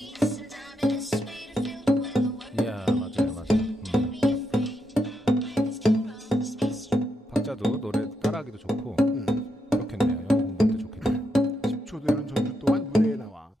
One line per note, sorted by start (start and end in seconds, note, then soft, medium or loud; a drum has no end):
0.22 0.40 D4 medium
0.83 1.01 C#4 medium
1.13 muted steel-string acoustic guitar stroke medium
1.56 1.75 B3 medium
1.87 2.05 C#4 medium
2.15 2.34 B3 medium
2.58 2.77 D4 medium
2.88 3.06 B3 medium
3.18 3.37 C#4 medium
3.50 3.68 A3 medium
3.94 4.12 B3 medium
4.23 4.41 C#4 medium
4.54 4.72 B3 medium
4.96 5.15 D4 medium
5.27 5.45 B3 medium
5.57 5.75 C#4 medium
5.85 6.04 A3 medium
6.31 6.49 B3 medium
6.62 6.79 C#4 medium
6.92 7.10 B3 medium
7.36 7.53 D4 medium
7.65 7.82 B3 medium
7.94 8.12 C#4 medium
8.24 muted steel-string acoustic guitar stroke medium
8.69 8.87 B3 medium
8.98 9.16 C#4 medium
9.28 9.46 B3 medium
9.72 9.90 D4 medium
10.00 10.18 B3 medium
10.30 10.48 C#4 medium
10.60 10.78 A3 medium
11.06 11.23 B3 medium
11.35 11.53 C#4 medium
11.64 11.82 B3 medium
12.08 12.26 D4 medium
12.36 12.54 B3 medium
12.67 12.85 C#4 medium
12.95 13.13 A3 medium